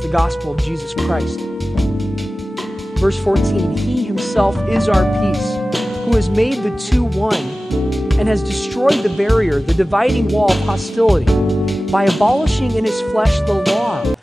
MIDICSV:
0, 0, Header, 1, 6, 480
1, 0, Start_track
1, 0, Key_signature, 1, "major"
1, 0, Tempo, 791557
1, 1074, Time_signature, 4, 2, 24, 8
1, 8576, End_track
2, 0, Start_track
2, 0, Title_t, "Flugelhorn"
2, 0, Program_c, 0, 56
2, 0, Note_on_c, 0, 71, 78
2, 121, Note_off_c, 0, 71, 0
2, 138, Note_on_c, 0, 71, 90
2, 332, Note_on_c, 0, 69, 58
2, 341, Note_off_c, 0, 71, 0
2, 375, Note_on_c, 0, 70, 89
2, 384, Note_off_c, 0, 69, 0
2, 844, Note_off_c, 0, 70, 0
2, 848, Note_on_c, 0, 70, 74
2, 1091, Note_on_c, 0, 69, 78
2, 1100, Note_off_c, 0, 70, 0
2, 2417, Note_off_c, 0, 69, 0
2, 2520, Note_on_c, 0, 71, 90
2, 2741, Note_off_c, 0, 71, 0
2, 2768, Note_on_c, 0, 74, 97
2, 3253, Note_on_c, 0, 72, 98
2, 3262, Note_off_c, 0, 74, 0
2, 3482, Note_on_c, 0, 71, 86
2, 3491, Note_off_c, 0, 72, 0
2, 3734, Note_on_c, 0, 69, 84
2, 3743, Note_off_c, 0, 71, 0
2, 3965, Note_off_c, 0, 69, 0
2, 3977, Note_on_c, 0, 67, 90
2, 4168, Note_on_c, 0, 68, 63
2, 4177, Note_off_c, 0, 67, 0
2, 4208, Note_on_c, 0, 69, 76
2, 4217, Note_off_c, 0, 68, 0
2, 4453, Note_on_c, 0, 66, 83
2, 4463, Note_off_c, 0, 69, 0
2, 4686, Note_on_c, 0, 67, 84
2, 4695, Note_off_c, 0, 66, 0
2, 6120, Note_off_c, 0, 67, 0
2, 7572, Note_on_c, 0, 69, 81
2, 7786, Note_off_c, 0, 69, 0
2, 7805, Note_on_c, 0, 71, 101
2, 8023, Note_off_c, 0, 71, 0
2, 8040, Note_on_c, 0, 74, 86
2, 8516, Note_on_c, 0, 72, 96
2, 8525, Note_off_c, 0, 74, 0
2, 8576, Note_off_c, 0, 72, 0
2, 8576, End_track
3, 0, Start_track
3, 0, Title_t, "Tine electric piano"
3, 0, Program_c, 1, 4
3, 0, Control_c, 1, 64, 127
3, 0, Note_on_c, 1, 47, 50
3, 0, Note_on_c, 1, 55, 59
3, 0, Note_on_c, 1, 62, 52
3, 0, Note_on_c, 1, 64, 49
3, 0, Note_on_c, 1, 66, 60
3, 568, Note_off_c, 1, 55, 0
3, 570, Note_off_c, 1, 47, 0
3, 571, Note_off_c, 1, 62, 0
3, 574, Note_off_c, 1, 64, 0
3, 576, Note_off_c, 1, 66, 0
3, 582, Note_on_c, 1, 55, 55
3, 585, Note_on_c, 1, 58, 51
3, 587, Note_on_c, 1, 61, 50
3, 587, Note_on_c, 1, 63, 50
3, 592, Note_on_c, 1, 65, 62
3, 602, Control_c, 1, 64, 0
3, 705, Control_c, 1, 64, 127
3, 1049, Note_off_c, 1, 55, 0
3, 1056, Note_on_c, 1, 55, 56
3, 1061, Note_on_c, 1, 57, 52
3, 1066, Note_on_c, 1, 60, 51
3, 1066, Note_on_c, 1, 62, 51
3, 1070, Note_off_c, 1, 58, 0
3, 1071, Note_off_c, 1, 61, 0
3, 1071, Note_off_c, 1, 63, 0
3, 1072, Note_on_c, 1, 64, 62
3, 1073, Note_off_c, 1, 65, 0
3, 1083, Control_c, 1, 64, 0
3, 1183, Control_c, 1, 64, 127
3, 2007, Note_off_c, 1, 55, 0
3, 2009, Note_off_c, 1, 57, 0
3, 2012, Note_off_c, 1, 60, 0
3, 2012, Note_off_c, 1, 62, 0
3, 2014, Note_off_c, 1, 64, 0
3, 2023, Note_on_c, 1, 55, 74
3, 2025, Note_on_c, 1, 57, 66
3, 2029, Note_on_c, 1, 59, 72
3, 2034, Note_on_c, 1, 62, 66
3, 2039, Note_on_c, 1, 64, 83
3, 2044, Control_c, 1, 64, 0
3, 2137, Control_c, 1, 64, 127
3, 2970, Note_off_c, 1, 55, 0
3, 2971, Note_off_c, 1, 57, 0
3, 2973, Note_off_c, 1, 59, 0
3, 2976, Note_off_c, 1, 62, 0
3, 2978, Note_off_c, 1, 64, 0
3, 2987, Note_on_c, 1, 55, 57
3, 2993, Note_on_c, 1, 57, 49
3, 2997, Note_on_c, 1, 47, 50
3, 3001, Note_on_c, 1, 62, 54
3, 3003, Control_c, 1, 64, 0
3, 3009, Note_on_c, 1, 78, 60
3, 3096, Control_c, 1, 64, 127
3, 4647, Note_off_c, 1, 55, 0
3, 4650, Note_off_c, 1, 57, 0
3, 4652, Note_off_c, 1, 47, 0
3, 4654, Note_off_c, 1, 62, 0
3, 4658, Note_off_c, 1, 78, 0
3, 4670, Note_on_c, 1, 55, 57
3, 4674, Note_on_c, 1, 60, 53
3, 4678, Note_on_c, 1, 62, 55
3, 4682, Note_on_c, 1, 64, 54
3, 4684, Control_c, 1, 64, 0
3, 4687, Note_on_c, 1, 69, 65
3, 4788, Control_c, 1, 64, 127
3, 6088, Note_off_c, 1, 55, 0
3, 6090, Note_off_c, 1, 60, 0
3, 6092, Note_off_c, 1, 62, 0
3, 6094, Note_off_c, 1, 64, 0
3, 6096, Note_off_c, 1, 69, 0
3, 6109, Note_on_c, 1, 55, 51
3, 6113, Note_on_c, 1, 62, 47
3, 6115, Note_on_c, 1, 60, 49
3, 6118, Note_on_c, 1, 64, 51
3, 6120, Note_on_c, 1, 69, 58
3, 6823, Note_off_c, 1, 55, 0
3, 6830, Note_on_c, 1, 55, 70
3, 6831, Note_off_c, 1, 62, 0
3, 6834, Note_off_c, 1, 60, 0
3, 6834, Note_on_c, 1, 57, 51
3, 6836, Note_off_c, 1, 64, 0
3, 6837, Note_off_c, 1, 69, 0
3, 6839, Note_on_c, 1, 62, 67
3, 6843, Control_c, 1, 64, 0
3, 6843, Note_on_c, 1, 66, 70
3, 6845, Note_on_c, 1, 69, 79
3, 6873, Note_on_c, 1, 59, 65
3, 6877, Note_off_c, 1, 57, 0
3, 6935, Control_c, 1, 64, 127
3, 8487, Note_off_c, 1, 55, 0
3, 8491, Note_off_c, 1, 62, 0
3, 8493, Note_off_c, 1, 66, 0
3, 8495, Note_off_c, 1, 69, 0
3, 8508, Note_off_c, 1, 59, 0
3, 8509, Note_on_c, 1, 55, 55
3, 8511, Note_on_c, 1, 60, 56
3, 8516, Note_on_c, 1, 62, 53
3, 8522, Control_c, 1, 64, 0
3, 8522, Note_on_c, 1, 64, 53
3, 8527, Note_on_c, 1, 69, 63
3, 8576, Note_off_c, 1, 55, 0
3, 8576, Note_off_c, 1, 60, 0
3, 8576, Note_off_c, 1, 62, 0
3, 8576, Note_off_c, 1, 64, 0
3, 8576, Note_off_c, 1, 69, 0
3, 8576, End_track
4, 0, Start_track
4, 0, Title_t, "Fingered electric bass"
4, 0, Program_c, 2, 33
4, 0, Note_on_c, 2, 35, 80
4, 571, Note_off_c, 2, 35, 0
4, 597, Note_on_c, 2, 39, 98
4, 778, Note_off_c, 2, 39, 0
4, 971, Note_on_c, 2, 30, 70
4, 1052, Note_off_c, 2, 30, 0
4, 1079, Note_on_c, 2, 31, 88
4, 1357, Note_off_c, 2, 31, 0
4, 1801, Note_on_c, 2, 30, 76
4, 1980, Note_off_c, 2, 30, 0
4, 2041, Note_on_c, 2, 31, 93
4, 2220, Note_off_c, 2, 31, 0
4, 2276, Note_on_c, 2, 31, 88
4, 2374, Note_off_c, 2, 31, 0
4, 2647, Note_on_c, 2, 36, 75
4, 2730, Note_off_c, 2, 36, 0
4, 2756, Note_on_c, 2, 30, 76
4, 2937, Note_off_c, 2, 30, 0
4, 2997, Note_on_c, 2, 31, 81
4, 3276, Note_off_c, 2, 31, 0
4, 3716, Note_on_c, 2, 31, 78
4, 3898, Note_off_c, 2, 31, 0
4, 4197, Note_on_c, 2, 38, 93
4, 4378, Note_off_c, 2, 38, 0
4, 4677, Note_on_c, 2, 36, 88
4, 4858, Note_off_c, 2, 36, 0
4, 4920, Note_on_c, 2, 36, 86
4, 5197, Note_off_c, 2, 36, 0
4, 5638, Note_on_c, 2, 33, 89
4, 5818, Note_off_c, 2, 33, 0
4, 6117, Note_on_c, 2, 38, 83
4, 6298, Note_off_c, 2, 38, 0
4, 6358, Note_on_c, 2, 31, 99
4, 6538, Note_off_c, 2, 31, 0
4, 6726, Note_on_c, 2, 30, 74
4, 6809, Note_off_c, 2, 30, 0
4, 6837, Note_on_c, 2, 31, 92
4, 7115, Note_off_c, 2, 31, 0
4, 7560, Note_on_c, 2, 31, 78
4, 7739, Note_off_c, 2, 31, 0
4, 8040, Note_on_c, 2, 38, 86
4, 8219, Note_off_c, 2, 38, 0
4, 8517, Note_on_c, 2, 36, 86
4, 8576, Note_off_c, 2, 36, 0
4, 8576, End_track
5, 0, Start_track
5, 0, Title_t, "Muted fingered electric bass strokes"
5, 1449, Note_on_c, 9, 29, 40
5, 1509, Note_off_c, 9, 29, 0
5, 1686, Note_on_c, 9, 29, 44
5, 1747, Note_off_c, 9, 29, 0
5, 3372, Note_on_c, 9, 29, 45
5, 3433, Note_off_c, 9, 29, 0
5, 3611, Note_on_c, 9, 29, 40
5, 3671, Note_off_c, 9, 29, 0
5, 4086, Note_on_c, 9, 29, 47
5, 4146, Note_off_c, 9, 29, 0
5, 5284, Note_on_c, 9, 29, 43
5, 5344, Note_off_c, 9, 29, 0
5, 5529, Note_on_c, 9, 29, 41
5, 5589, Note_off_c, 9, 29, 0
5, 6006, Note_on_c, 9, 29, 50
5, 6067, Note_off_c, 9, 29, 0
5, 7207, Note_on_c, 9, 29, 45
5, 7268, Note_off_c, 9, 29, 0
5, 7451, Note_on_c, 9, 29, 41
5, 7512, Note_off_c, 9, 29, 0
5, 7929, Note_on_c, 9, 29, 47
5, 7990, Note_off_c, 9, 29, 0
5, 8576, End_track
6, 0, Start_track
6, 0, Title_t, "Drums"
6, 7, Note_on_c, 9, 42, 43
6, 68, Note_off_c, 9, 42, 0
6, 109, Note_on_c, 9, 42, 72
6, 111, Note_on_c, 9, 36, 84
6, 170, Note_off_c, 9, 42, 0
6, 172, Note_off_c, 9, 36, 0
6, 245, Note_on_c, 9, 42, 39
6, 305, Note_off_c, 9, 42, 0
6, 354, Note_on_c, 9, 36, 79
6, 357, Note_on_c, 9, 42, 72
6, 415, Note_off_c, 9, 36, 0
6, 418, Note_off_c, 9, 42, 0
6, 482, Note_on_c, 9, 42, 49
6, 542, Note_off_c, 9, 42, 0
6, 592, Note_on_c, 9, 42, 104
6, 597, Note_on_c, 9, 37, 99
6, 653, Note_off_c, 9, 42, 0
6, 658, Note_off_c, 9, 37, 0
6, 726, Note_on_c, 9, 42, 48
6, 787, Note_off_c, 9, 42, 0
6, 837, Note_on_c, 9, 42, 48
6, 897, Note_off_c, 9, 42, 0
6, 971, Note_on_c, 9, 42, 59
6, 1032, Note_off_c, 9, 42, 0
6, 1076, Note_on_c, 9, 36, 94
6, 1083, Note_on_c, 9, 42, 76
6, 1137, Note_off_c, 9, 36, 0
6, 1144, Note_off_c, 9, 42, 0
6, 1210, Note_on_c, 9, 42, 52
6, 1270, Note_off_c, 9, 42, 0
6, 1321, Note_on_c, 9, 42, 75
6, 1381, Note_off_c, 9, 42, 0
6, 1446, Note_on_c, 9, 42, 38
6, 1507, Note_off_c, 9, 42, 0
6, 1558, Note_on_c, 9, 42, 72
6, 1565, Note_on_c, 9, 37, 88
6, 1618, Note_off_c, 9, 42, 0
6, 1626, Note_off_c, 9, 37, 0
6, 1689, Note_on_c, 9, 42, 45
6, 1749, Note_off_c, 9, 42, 0
6, 1797, Note_on_c, 9, 36, 77
6, 1801, Note_on_c, 9, 42, 61
6, 1858, Note_off_c, 9, 36, 0
6, 1861, Note_off_c, 9, 42, 0
6, 1938, Note_on_c, 9, 42, 40
6, 1999, Note_off_c, 9, 42, 0
6, 2037, Note_on_c, 9, 36, 85
6, 2038, Note_on_c, 9, 42, 69
6, 2098, Note_off_c, 9, 36, 0
6, 2099, Note_off_c, 9, 42, 0
6, 2172, Note_on_c, 9, 42, 39
6, 2233, Note_off_c, 9, 42, 0
6, 2282, Note_on_c, 9, 37, 31
6, 2285, Note_on_c, 9, 42, 74
6, 2342, Note_off_c, 9, 37, 0
6, 2346, Note_off_c, 9, 42, 0
6, 2406, Note_on_c, 9, 42, 46
6, 2467, Note_off_c, 9, 42, 0
6, 2525, Note_on_c, 9, 38, 49
6, 2586, Note_off_c, 9, 38, 0
6, 2647, Note_on_c, 9, 48, 55
6, 2707, Note_off_c, 9, 48, 0
6, 2759, Note_on_c, 9, 45, 68
6, 2819, Note_off_c, 9, 45, 0
6, 2885, Note_on_c, 9, 43, 82
6, 2945, Note_off_c, 9, 43, 0
6, 2993, Note_on_c, 9, 42, 83
6, 2995, Note_on_c, 9, 36, 94
6, 3054, Note_off_c, 9, 42, 0
6, 3055, Note_off_c, 9, 36, 0
6, 3237, Note_on_c, 9, 42, 70
6, 3297, Note_off_c, 9, 42, 0
6, 3356, Note_on_c, 9, 42, 41
6, 3416, Note_off_c, 9, 42, 0
6, 3470, Note_on_c, 9, 42, 72
6, 3477, Note_on_c, 9, 38, 88
6, 3530, Note_off_c, 9, 42, 0
6, 3538, Note_off_c, 9, 38, 0
6, 3599, Note_on_c, 9, 42, 30
6, 3660, Note_off_c, 9, 42, 0
6, 3711, Note_on_c, 9, 42, 64
6, 3715, Note_on_c, 9, 36, 81
6, 3772, Note_off_c, 9, 42, 0
6, 3776, Note_off_c, 9, 36, 0
6, 3848, Note_on_c, 9, 42, 45
6, 3908, Note_off_c, 9, 42, 0
6, 3949, Note_on_c, 9, 42, 79
6, 4009, Note_off_c, 9, 42, 0
6, 4194, Note_on_c, 9, 42, 78
6, 4195, Note_on_c, 9, 36, 87
6, 4255, Note_off_c, 9, 42, 0
6, 4256, Note_off_c, 9, 36, 0
6, 4316, Note_on_c, 9, 42, 52
6, 4377, Note_off_c, 9, 42, 0
6, 4429, Note_on_c, 9, 42, 98
6, 4434, Note_on_c, 9, 38, 99
6, 4490, Note_off_c, 9, 42, 0
6, 4495, Note_off_c, 9, 38, 0
6, 4672, Note_on_c, 9, 42, 50
6, 4733, Note_off_c, 9, 42, 0
6, 4803, Note_on_c, 9, 42, 61
6, 4863, Note_off_c, 9, 42, 0
6, 4915, Note_on_c, 9, 42, 83
6, 4916, Note_on_c, 9, 36, 100
6, 4976, Note_off_c, 9, 42, 0
6, 4977, Note_off_c, 9, 36, 0
6, 5156, Note_on_c, 9, 42, 75
6, 5216, Note_off_c, 9, 42, 0
6, 5281, Note_on_c, 9, 42, 45
6, 5341, Note_off_c, 9, 42, 0
6, 5390, Note_on_c, 9, 42, 78
6, 5398, Note_on_c, 9, 38, 94
6, 5451, Note_off_c, 9, 42, 0
6, 5458, Note_off_c, 9, 38, 0
6, 5635, Note_on_c, 9, 42, 62
6, 5636, Note_on_c, 9, 36, 86
6, 5696, Note_off_c, 9, 42, 0
6, 5697, Note_off_c, 9, 36, 0
6, 5770, Note_on_c, 9, 42, 45
6, 5831, Note_off_c, 9, 42, 0
6, 5871, Note_on_c, 9, 42, 72
6, 5875, Note_on_c, 9, 36, 86
6, 5932, Note_off_c, 9, 42, 0
6, 5935, Note_off_c, 9, 36, 0
6, 6118, Note_on_c, 9, 42, 75
6, 6179, Note_off_c, 9, 42, 0
6, 6240, Note_on_c, 9, 42, 49
6, 6301, Note_off_c, 9, 42, 0
6, 6355, Note_on_c, 9, 42, 104
6, 6360, Note_on_c, 9, 38, 102
6, 6416, Note_off_c, 9, 42, 0
6, 6421, Note_off_c, 9, 38, 0
6, 6487, Note_on_c, 9, 42, 31
6, 6547, Note_off_c, 9, 42, 0
6, 6597, Note_on_c, 9, 42, 48
6, 6657, Note_off_c, 9, 42, 0
6, 6723, Note_on_c, 9, 36, 88
6, 6730, Note_on_c, 9, 42, 59
6, 6784, Note_off_c, 9, 36, 0
6, 6790, Note_off_c, 9, 42, 0
6, 6836, Note_on_c, 9, 36, 100
6, 6840, Note_on_c, 9, 42, 79
6, 6897, Note_off_c, 9, 36, 0
6, 6901, Note_off_c, 9, 42, 0
6, 6968, Note_on_c, 9, 42, 35
6, 7029, Note_off_c, 9, 42, 0
6, 7082, Note_on_c, 9, 42, 78
6, 7143, Note_off_c, 9, 42, 0
6, 7202, Note_on_c, 9, 42, 47
6, 7263, Note_off_c, 9, 42, 0
6, 7317, Note_on_c, 9, 42, 77
6, 7325, Note_on_c, 9, 38, 89
6, 7378, Note_off_c, 9, 42, 0
6, 7385, Note_off_c, 9, 38, 0
6, 7448, Note_on_c, 9, 42, 34
6, 7509, Note_off_c, 9, 42, 0
6, 7558, Note_on_c, 9, 36, 80
6, 7562, Note_on_c, 9, 42, 61
6, 7618, Note_off_c, 9, 36, 0
6, 7623, Note_off_c, 9, 42, 0
6, 7697, Note_on_c, 9, 42, 40
6, 7757, Note_off_c, 9, 42, 0
6, 7799, Note_on_c, 9, 42, 76
6, 7859, Note_off_c, 9, 42, 0
6, 8037, Note_on_c, 9, 36, 95
6, 8041, Note_on_c, 9, 42, 83
6, 8098, Note_off_c, 9, 36, 0
6, 8102, Note_off_c, 9, 42, 0
6, 8166, Note_on_c, 9, 42, 53
6, 8226, Note_off_c, 9, 42, 0
6, 8280, Note_on_c, 9, 42, 104
6, 8286, Note_on_c, 9, 38, 95
6, 8341, Note_off_c, 9, 42, 0
6, 8346, Note_off_c, 9, 38, 0
6, 8517, Note_on_c, 9, 42, 52
6, 8576, Note_off_c, 9, 42, 0
6, 8576, End_track
0, 0, End_of_file